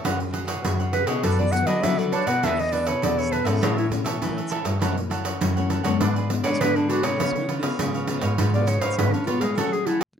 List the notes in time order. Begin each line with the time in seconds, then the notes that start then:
0.04 F#2 F#3 C#4 F#4 G#4 C#5 F#5, pandeiro
0.19 muted cavaquinho stroke, pandeiro
0.33 F#4 G#4 C#5 F#5, pandeiro
0.47 G#4 C#5 F#5, pandeiro
0.64 F#2 C#3 C#4 F#4 G#4, pandeiro
0.79 G#4 C#5 F#5, pandeiro
0.93 C#4 F#4 G#4 B4 C#5 F#5, pandeiro
1.07 C#3 B3 D4 G#4 A4 C#5 F#5, pandeiro
1.23 F#2 F#3 D4 A4 B4 D5, pandeiro
1.39 B3 D4 A4 B4 D5, pandeiro
1.52 B3 D4 A4 F#5, muted cavaquinho stroke, pandeiro
1.66 F#3 A4 B4 D5 D#5, pandeiro
1.83 F#3 B3 D4 A4 E5, pandeiro
1.99 A4 B4 D5, pandeiro
2.12 D4 A4 B4 C#5 D5, pandeiro
2.26 B2 A4 B4 D5 F#5, pandeiro
2.43 E2 E3 B3 D4 A4 B4 E5, pandeiro
2.59 D#5, muted cavaquinho stroke, pandeiro
2.72 D4 A4 B4 D5 E5, pandeiro
2.86 A4 B4 C#5 E5, pandeiro
3.02 E2 B2 B3 D4 A4 D5, pandeiro
3.18 A4 B4 C#5 E5, pandeiro
3.31 D4 A4 B4 E5, pandeiro
3.45 G#2 E3 A3 C#4 A4 B4 E5, pandeiro
3.61 A2 E4 G#4 A4 C#5 E5, pandeiro
3.77 E4 A4 C#5 E5, pandeiro
3.91 E3 A3 C#4, muted cavaquinho stroke, pandeiro
4.04 E3 A4 C#5 E5, pandeiro
4.22 E3 A3 C#4, pandeiro
4.37 A4 C#5 E5, pandeiro
4.50 E4 A4 C#5 E5, pandeiro
4.64 G2 A4 C#5 E5, pandeiro
4.81 F#2 E3 A3 C#4 E4 A4 C#5 F#5, pandeiro
4.97 muted cavaquinho stroke, pandeiro
5.10 E4 A4 C#5 F#5, pandeiro
5.24 A4 C#5 F#5, pandeiro
5.41 F#2 C#3 E3 A3 C#4, pandeiro
5.56 E3 A3 C#4 A4 C#5 F#5, pandeiro
5.69 E4 A4 C#5 F#5, pandeiro
5.84 F#2 G#3 B3 D4 A4 C#5 F#5, pandeiro
6.00 G#2 D4 G#4 B4 D5, pandeiro
6.16 G#4 B4 D5, pandeiro
6.30 G#3 B3 D4, muted cavaquinho stroke, pandeiro
6.44 D3 G#4 B4 C#5 D5, pandeiro
6.60 G#2 D3 G#3 B3 D4 B4, pandeiro
6.76 D4 G#4 B4 D5, pandeiro
6.89 D4 F#4 G#4 B4 D5, pandeiro
7.03 C3 G#4 B4 C#5 D5, pandeiro
7.19 C#3 B3 F4 G#4 B4 C#5 F5, pandeiro
7.35 muted cavaquinho stroke, pandeiro
7.49 F4 B4 C#5 F5, pandeiro
7.63 B3 F4 G#4 B4 C#5 F5, pandeiro
7.79 G#2 C#3, pandeiro
7.94 B4 C#5 F5, pandeiro
8.07 B3 F4 G#4 B4 C#5 F5, pandeiro
8.21 G#2 B4 C#5 F5, pandeiro
8.38 G#2 C#3 F4 B4 C#5 F5, pandeiro
8.54 B3 F4 G#4 B4 C#5 D5 F5, pandeiro
8.67 C#5, muted cavaquinho stroke, pandeiro
8.81 G#2 B4 C5 C#5 F5, pandeiro
8.98 G#2 B3 F4 G#4 B4, pandeiro
9.13 C#4 D4 B4 C#5 F5, pandeiro
9.26 B3 F4 G#4 B4 C#5 F5, pandeiro
9.40 G#3 G#4 B4 C#5 F5, pandeiro
9.57 F#3 A3 C#4 G#4 A4 C#5 F#5 G#5, pandeiro
9.73 G#4, muted cavaquinho stroke, pandeiro
9.87 E4 A4 C#5 F#5 G#5, pandeiro